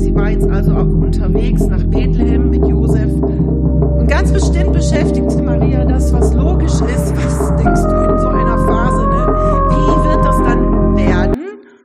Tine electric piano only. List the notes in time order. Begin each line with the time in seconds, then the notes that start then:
Already playing: G#3 C4 D#4 F4 G4
2.19 A#3 C4 D4 D#4 G4
4.92 A#3 C4 D4 D#4 G4
7.64 G#3 C4 D#4 F4 G4
10.37 G#3 C4 D#4 F4 G4